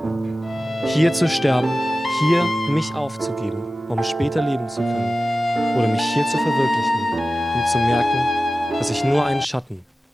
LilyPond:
<<
  \new Staff \with { instrumentName = "Violin" } { \time 3/4 \key a \minor \tempo 4 = 76 r8 e''4 g''8 a''8 c'''8~ | c'''8 r2 r8 | f''4. a''8 bes''4 | gis''2 e''16 f''16 g''8 | }
  \new Staff \with { instrumentName = "Felt piano" } { \time 3/4 \key a \minor << { r2. | r2 g''8 f''8 | r2. | r2. | } \\ { a,4 <c' g' a'>4 <c' g' a'>4 | a,4 <e' f' a'>4 <f' a' e''>4 | bes,4 <bes d' a'>4 <a bes d'>4 | e,4 <d' e' gis'>4 <d' e' gis'>4 | } >> }
>>